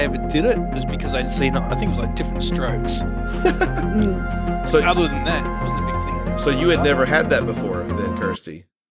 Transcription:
0.00 7.86 F1 medium
0.00 8.36 G#3 medium
0.00 8.36 A#3 medium
0.00 7.89 F4 medium
0.00 8.36 C5 medium
0.07 0.12 F2 loud
0.07 0.18 F4 medium
0.07 1.06 F5 loud
0.23 0.28 F2 medium
0.39 0.47 F2 medium
0.39 0.46 F3 medium
0.55 0.61 F3 medium
0.55 0.66 F4 medium
0.72 0.84 C3 loud
0.88 0.96 F2 loud
0.88 0.95 F3 loud
1.04 1.09 F2 loud
1.04 1.15 F4 medium
1.04 1.39 G5 loud
1.21 1.26 F2 medium
1.37 1.45 F2 medium
1.37 1.44 F3 loud
1.37 2.35 G#5 medium
1.53 1.58 F3 loud
1.53 1.64 F4 medium
1.70 1.82 C3 medium
1.86 1.94 F2 loud
1.86 1.93 F3 loud
2.02 2.07 F2 loud
2.02 2.13 F4 medium
2.19 2.24 F2 medium
2.35 2.43 F2 medium
2.35 2.42 F3 medium
2.52 2.56 F3 loud
2.52 2.62 F4 medium
2.68 2.80 C3 loud
2.68 3.67 F5 loud
2.84 2.92 F2 loud
2.84 2.91 F3 loud
3.00 3.05 F2 loud
3.00 3.11 F4 medium
3.17 3.22 F2 medium
3.33 3.41 F2 medium
3.33 3.40 F3 loud
3.49 3.54 F3 loud
3.49 3.60 F4 medium
3.66 3.78 C3 loud
3.66 4.00 G5 loud
3.82 3.90 F2 loud
3.82 3.89 F3 medium
3.98 4.03 F2 loud
3.98 4.09 F4 medium
3.98 4.97 F5 loud
4.15 4.19 F2 medium
4.31 4.39 F2 medium
4.31 4.37 F3 loud
4.47 4.52 F3 loud
4.47 4.58 F4 medium
4.64 4.75 C3 loud
4.80 4.88 F2 loud
4.80 4.86 F3 loud
4.96 5.01 F2 loud
4.96 5.07 F4 medium
4.96 5.30 G#5 loud
5.13 5.17 F2 medium
5.28 5.37 F2 medium
5.28 5.35 F3 loud
5.28 6.27 C5 loud
5.45 5.50 F3 loud
5.45 5.56 F4 medium
5.61 5.73 C3 loud
5.77 5.85 F2 medium
5.77 5.84 F3 medium
5.94 5.99 F2 loud
5.94 6.05 F4 medium
6.10 6.15 F2 medium
6.26 6.34 F2 medium
6.26 6.33 F3 loud
6.26 6.58 D#5 loud
6.43 6.47 F3 loud
6.43 6.54 F4 medium
6.59 6.71 C3 loud
6.59 7.53 F5 loud
6.75 6.83 F2 loud
6.75 6.82 F3 loud
6.92 7.00 F3 loud
6.92 7.03 C4 medium
7.08 7.16 F3 medium
7.24 7.36 F2 loud
7.24 7.40 F3 medium
7.41 7.48 C3 loud
7.41 7.56 F4 loud
7.57 7.65 C3 loud
7.57 7.64 F3 medium
7.73 7.78 F2 medium
7.73 7.89 F4 medium
7.89 8.36 F1 medium
7.89 7.94 F2 loud
7.89 8.00 G#3 loud
7.89 8.36 A#4 medium
7.89 8.36 C5 loud
8.05 8.10 F2 medium
8.22 8.30 F2 medium
8.22 8.29 F3 loud

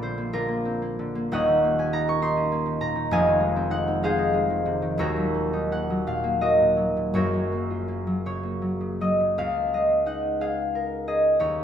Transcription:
0.00 1.35 A#1 medium
0.00 1.35 A#2 medium
0.00 0.32 D3 medium
0.00 1.19 F3 medium
0.00 1.35 A3 medium
0.00 0.16 A#3 medium
0.00 0.64 C4 medium
0.00 0.33 D4 medium
0.00 0.33 F4 medium
0.00 1.36 A4 medium
0.00 0.32 A#4 medium
0.00 1.36 C5 medium
0.00 1.35 D5 loud
0.00 1.35 F5 medium
0.18 0.47 A#3 medium
0.33 0.98 D3 medium
0.33 1.36 D4 medium
0.33 1.36 F4 medium
0.33 2.07 A#4 loud
0.48 0.81 A#3 medium
0.65 1.36 C4 medium
0.82 1.14 A#3 medium
0.99 1.36 D3 medium
1.15 1.63 A#3 medium
1.32 3.14 D#1 medium
1.32 3.15 D#2 medium
1.32 3.15 C#5 medium
1.32 3.12 D#5 medium
1.32 3.15 F#5 loud
1.48 2.65 D#3 medium
1.64 2.51 A#3 medium
1.79 2.36 C#4 medium
1.79 2.05 G#5 loud
1.93 2.21 D#4 medium
1.93 2.80 A#5 loud
2.08 3.14 A#4 medium
2.08 2.34 C#6 loud
2.22 3.70 D#4 medium
2.22 3.24 C6 loud
2.37 3.14 C#4 medium
2.52 3.14 A#3 medium
2.66 2.94 D#3 medium
2.80 3.14 A#2 medium
2.80 3.14 A#5 loud
2.96 3.14 D#3 medium
3.11 5.00 F1 medium
3.11 5.00 F2 loud
3.11 6.40 D#5 loud
3.11 4.02 F5 loud
3.11 5.00 G#5 loud
3.26 4.49 D#3 medium
3.40 4.02 G#3 medium
3.56 3.86 C4 medium
3.70 4.17 D#4 medium
3.70 4.24 F#5 loud
3.88 5.00 C4 medium
4.03 4.32 G#3 medium
4.03 5.01 G#4 loud
4.03 5.01 C5 loud
4.03 5.01 F5 loud
4.19 5.52 D#4 medium
4.33 5.00 G#3 medium
4.50 4.81 D#3 medium
4.66 5.01 C3 medium
4.82 5.01 D#3 medium
4.98 7.17 D#1 medium
4.98 7.17 D#2 loud
4.98 6.41 F#4 medium
4.98 6.41 A#4 loud
4.98 7.13 C#5 loud
5.16 5.89 F#3 medium
5.34 5.70 A#3 medium
5.53 7.17 D#4 medium
5.71 6.22 A#3 medium
5.71 9.42 F#5 medium
5.90 6.40 F#3 medium
6.07 6.59 A#2 medium
6.07 6.66 F5 loud
6.24 7.51 A#3 medium
6.41 6.75 F#3 medium
6.41 7.14 F#4 medium
6.41 7.15 A#4 medium
6.41 7.17 D#5 loud
6.61 6.96 A#2 medium
6.77 7.32 F#3 medium
6.97 7.17 A#2 medium
7.14 9.41 F#1 medium
7.14 9.41 F#2 medium
7.14 9.42 F#4 medium
7.14 10.74 A#4 medium
7.14 8.25 C#5 loud
7.34 8.06 F#3 medium
7.52 7.87 A#3 medium
7.70 11.60 F4 medium
7.88 8.42 A#3 medium
8.07 8.61 F#3 medium
8.26 8.79 C#3 medium
8.26 11.39 C#5 medium
8.43 11.63 A#3 medium
8.62 9.00 F#3 medium
8.81 9.19 C#3 soft
9.01 9.41 F#3 medium
9.01 9.63 D#5 medium
9.20 9.41 C#3 medium
9.38 11.42 C#2 medium
9.38 10.40 F5 loud
9.73 11.42 G#3 soft
9.73 11.06 D#5 medium
10.06 11.63 D#4 medium
10.06 10.65 F#5 medium
10.41 11.07 G#4 medium
10.41 11.63 F5 medium
10.75 11.63 A#4 medium
11.07 11.42 G#4 medium
11.07 11.63 D#5 medium
11.40 11.63 D#2 medium
11.40 11.63 C#5 loud

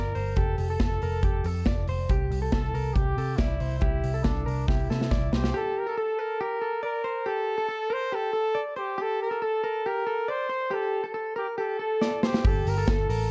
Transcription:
0.00 0.12 G1 medium
0.00 0.37 A#4 loud
0.00 0.15 D5 medium
0.15 0.33 G1 medium
0.15 0.37 C5 medium
0.15 open hi-hat medium
0.36 0.55 F1 medium
0.36 0.68 G4 medium
0.36 0.58 A4 loud
0.36 kick loud
0.36 closed hi-hat medium
0.58 0.76 F1 loud
0.58 1.84 A4 medium
0.58 open hi-hat medium
0.70 0.80 A4 medium
0.80 0.98 F1 loud
0.80 1.02 A4 medium
0.80 kick loud
0.80 snare loud
0.80 closed hi-hat medium
1.02 1.20 F1 medium
1.02 1.24 A#4 medium
1.02 open hi-hat medium
1.23 1.41 F1 medium
1.23 1.46 G4 medium
1.23 kick loud
1.23 closed hi-hat medium
1.44 1.62 F2 loud
1.44 1.67 A4 medium
1.44 open hi-hat medium
1.66 1.84 F1 medium
1.66 1.88 D5 medium
1.66 kick loud
1.66 snare loud
1.87 2.05 F1 medium
1.87 2.10 C5 medium
1.87 open hi-hat medium
2.09 2.27 C2 medium
2.09 2.41 G4 loud
2.09 kick loud
2.09 closed hi-hat medium
2.31 2.49 C2 loud
2.31 open hi-hat medium
2.42 2.52 A4 medium
2.52 2.71 C2 medium
2.52 2.95 A4 loud
2.52 2.74 A4 medium
2.52 kick medium
2.52 snare loud
2.52 closed hi-hat medium
2.74 2.92 C2 medium
2.74 2.96 A#4 medium
2.74 open hi-hat medium
2.94 3.14 C2 medium
2.94 3.38 G4 loud
2.94 3.18 G4 medium
2.94 kick loud
2.94 closed hi-hat medium
3.17 3.35 C3 medium
3.17 3.39 A4 medium
3.17 open hi-hat medium
3.36 3.57 C2 loud
3.36 3.78 E4 medium
3.36 3.60 D5 medium
3.36 kick loud
3.36 snare loud
3.36 closed hi-hat medium
3.60 3.79 C2 loud
3.60 3.82 C5 medium
3.60 open hi-hat medium
3.79 4.00 C2 medium
3.79 4.25 E4 medium
3.79 4.12 G4 medium
3.79 kick medium
3.79 closed hi-hat medium
4.04 4.22 C2 loud
4.04 open hi-hat medium
4.14 4.24 A4 medium
4.24 4.43 C2 loud
4.24 4.69 D4 medium
4.24 4.46 A4 medium
4.24 kick medium
4.24 snare loud
4.24 closed hi-hat medium
4.46 4.65 C2 medium
4.46 4.68 A#4 medium
4.46 open hi-hat medium
4.68 4.86 C2 medium
4.68 5.33 E4 medium
4.68 4.90 G4 medium
4.68 kick loud
4.68 snare medium
4.90 5.13 C3 medium
4.90 5.12 A4 medium
4.90 snare medium
5.01 snare medium
5.11 5.29 C2 loud
5.11 5.32 D5 medium
5.11 kick loud
5.11 snare medium
5.32 5.51 C2 medium
5.32 5.54 G4 medium
5.32 5.54 C5 medium
5.32 snare medium
5.44 snare medium
5.54 5.87 G4 loud
5.54 5.80 A4 loud
5.78 6.00 A#4 medium
5.87 5.96 A4 medium
5.97 6.19 A4 medium
5.97 6.43 A4 medium
6.19 6.40 A#4 medium
6.41 6.61 G4 medium
6.41 6.84 A#4 loud
6.62 6.83 A4 medium
6.83 7.28 A#4 loud
6.83 7.04 D5 medium
7.04 7.26 C5 medium
7.26 7.57 G4 loud
7.26 7.94 A4 loud
7.58 7.67 A4 medium
7.68 7.90 A4 medium
7.90 8.12 A#4 medium
7.90 8.16 C5 loud
8.12 8.33 G4 medium
8.12 8.61 A4 loud
8.33 8.55 A4 medium
8.55 8.76 D5 medium
8.76 9.03 G4 medium
8.76 8.98 C5 medium
8.98 9.29 G4 loud
8.98 9.21 A4 loud
9.22 9.45 A#4 loud
9.31 9.41 A4 medium
9.42 9.63 A4 medium
9.42 9.88 A4 loud
9.64 9.85 A#4 medium
9.86 10.06 G4 medium
9.86 10.31 A#4 loud
10.07 10.28 A4 medium
10.28 10.75 C5 loud
10.28 10.49 D5 medium
10.50 10.71 C5 medium
10.71 11.01 G4 loud
10.71 11.10 A4 medium
11.04 11.13 A4 medium
11.14 11.36 A4 medium
11.36 11.47 G4 medium
11.36 11.57 A#4 medium
11.58 11.79 G4 medium
11.58 12.27 A4 loud
11.79 12.01 A4 medium
12.01 12.23 D5 medium
12.01 snare medium
12.23 12.48 G4 medium
12.23 12.44 C5 medium
12.23 snare medium
12.34 snare loud
12.45 12.62 G1 loud
12.45 12.75 G4 loud
12.45 12.70 A4 loud
12.45 kick loud
12.45 open hi-hat medium
12.66 12.83 G1 loud
12.66 12.93 A#4 medium
12.66 hi-hat pedal medium
12.66 open hi-hat medium
12.78 12.87 A4 medium
12.87 13.05 G1 loud
12.87 13.31 A4 loud
12.87 kick loud
12.87 snare loud
12.87 hi-hat pedal medium
12.87 open hi-hat medium
13.09 13.27 A1 loud
13.09 13.30 A#4 medium
13.09 hi-hat pedal medium
13.09 open hi-hat medium

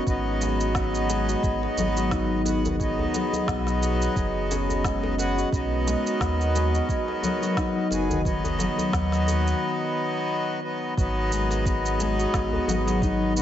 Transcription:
0.00 0.12 D#3 medium
0.00 0.12 F#3 medium
0.00 0.12 G#3 medium
0.00 0.75 B3 medium
0.00 1.94 C#4 medium
0.00 1.28 F#4 medium
0.00 5.49 F#4 medium
0.00 0.98 G#4 medium
0.00 5.49 D#5 medium
0.05 1.36 G#1 loud
0.05 2.41 F#3 medium
0.05 2.42 B3 medium
0.05 9.58 B3 medium
0.05 5.48 G#4 medium
0.05 kick loud
0.05 shaker soft
0.09 2.43 D#4 medium
0.41 1.08 G#3 medium
0.41 djembe slap medium
0.41 shaker medium
0.61 shaker soft
0.75 2.31 B3 medium
0.75 kick loud
0.75 snare loud
0.75 shaker soft
0.95 shaker soft
1.09 2.68 G#3 loud
1.09 djembe slap soft
1.09 shaker medium
1.29 1.97 F#4 medium
1.29 shaker soft
1.43 1.68 G#1 medium
1.43 2.80 G#4 medium
1.43 kick loud
1.43 shaker soft
1.63 djembe slap soft
1.77 3.06 G#1 medium
1.77 2.68 F#3 medium
1.77 djembe tone medium
1.77 shaker medium
1.97 2.99 F#4 medium
1.97 shaker soft
2.11 4.82 D#4 loud
2.11 kick loud
2.11 snare medium
2.11 shaker soft
2.31 3.48 B3 medium
2.44 2.75 F#3 medium
2.44 2.76 B3 medium
2.44 2.76 F#4 medium
2.44 djembe slap soft
2.44 shaker medium
2.65 5.57 D#3 medium
2.65 djembe bass medium
2.65 shaker soft
2.78 5.14 F#3 medium
2.78 5.15 B3 medium
2.78 4.16 G#4 medium
2.78 kick loud
2.78 shaker soft
2.82 5.16 D#4 medium
2.99 5.37 F#4 medium
2.99 djembe bass medium
3.14 5.57 F#3 medium
3.14 djembe slap medium
3.14 shaker medium
3.33 djembe tone medium
3.33 shaker soft
3.48 4.08 B1 loud
3.48 6.21 B3 medium
3.48 kick loud
3.48 snare loud
3.48 shaker soft
3.67 snare soft
3.67 shaker soft
3.82 djembe tone soft
3.82 shaker medium
4.02 shaker soft
4.16 5.45 F#1 medium
4.16 6.44 G#4 medium
4.16 kick loud
4.16 shaker soft
4.51 7.40 C#4 medium
4.51 djembe slap medium
4.51 shaker medium
4.69 djembe tone soft
4.69 shaker soft
4.84 5.57 G#3 medium
4.84 kick loud
4.84 snare medium
4.84 shaker soft
5.03 djembe slap medium
5.03 djembe tone medium
5.17 5.48 F#3 medium
5.17 5.49 B3 medium
5.17 5.49 F#4 medium
5.17 djembe slap medium
5.17 shaker medium
5.38 6.74 F#4 medium
5.38 shaker soft
5.51 5.96 B1 medium
5.51 7.86 F#3 medium
5.51 7.88 B3 medium
5.51 9.58 F#4 medium
5.51 9.58 A#4 medium
5.51 9.58 D#5 medium
5.51 kick loud
5.51 shaker soft
5.55 7.89 D#4 medium
5.87 6.54 G#3 medium
5.87 djembe slap medium
5.87 shaker medium
6.07 shaker soft
6.20 6.81 D#2 medium
6.20 7.76 B3 loud
6.20 kick loud
6.20 snare loud
6.20 shaker soft
6.41 shaker soft
6.55 8.13 G#3 medium
6.55 djembe slap soft
6.55 shaker medium
6.75 7.42 F#4 medium
6.75 shaker soft
6.89 8.26 G#4 medium
6.89 kick loud
6.89 shaker soft
7.08 djembe slap soft
7.23 8.13 F#3 medium
7.23 djembe tone medium
7.23 shaker medium
7.42 8.45 F#4 loud
7.42 shaker soft
7.57 10.28 D#4 loud
7.57 kick loud
7.57 snare medium
7.57 shaker soft
7.77 8.93 B3 medium
7.90 8.68 F#1 medium
7.90 8.21 F#3 medium
7.90 8.21 B3 medium
7.90 8.22 G#4 medium
7.90 djembe slap soft
7.90 shaker medium
8.10 11.03 D#3 medium
8.10 djembe bass medium
8.10 shaker soft
8.23 10.59 F#3 medium
8.23 10.60 B3 medium
8.23 10.54 G#4 medium
8.23 kick loud
8.23 shaker soft
8.27 10.61 D#4 loud
8.44 10.89 F#4 medium
8.44 djembe bass medium
8.44 shaker soft
8.59 11.03 F#3 medium
8.59 djembe slap medium
8.59 shaker medium
8.78 djembe tone medium
8.78 shaker soft
8.93 9.54 D#2 loud
8.93 11.66 B3 medium
8.93 kick medium
8.93 snare loud
8.93 shaker soft
9.12 snare soft
9.12 shaker soft
9.27 djembe slap soft
9.27 djembe tone soft
9.27 shaker medium
9.47 shaker soft
10.63 10.94 F#3 medium
10.63 10.94 B3 medium
10.63 10.95 D#4 medium
10.96 12.26 G#1 loud
10.96 13.32 F#3 medium
10.96 13.41 B3 medium
10.96 13.33 B3 medium
10.96 13.41 G#4 medium
10.96 13.41 A#4 medium
10.96 13.41 F#5 medium
10.96 kick loud
10.96 shaker soft
11.00 13.34 D#4 loud
11.32 11.99 G#3 medium
11.32 shaker medium
11.51 djembe slap medium
11.51 shaker soft
11.66 13.21 B3 loud
11.66 kick loud
11.66 shaker soft
11.86 shaker soft
12.00 13.41 G#3 medium
12.00 djembe slap medium
12.00 shaker medium
12.19 12.87 F#4 medium
12.19 shaker soft
12.34 12.58 G#1 medium
12.34 13.41 G#4 medium
12.34 kick loud
12.34 snare medium
12.34 djembe slap medium
12.34 shaker soft
12.53 djembe bass medium
12.68 13.41 G#1 medium
12.68 13.41 F#3 medium
12.68 djembe tone medium
12.68 shaker medium
12.87 13.41 F#4 medium
12.87 djembe slap medium
12.87 shaker soft
13.02 13.41 D#4 loud
13.02 kick loud
13.02 shaker soft
13.22 13.41 B3 medium
13.35 13.41 F#3 medium
13.35 13.41 B3 medium
13.35 13.41 F#4 medium
13.35 shaker medium

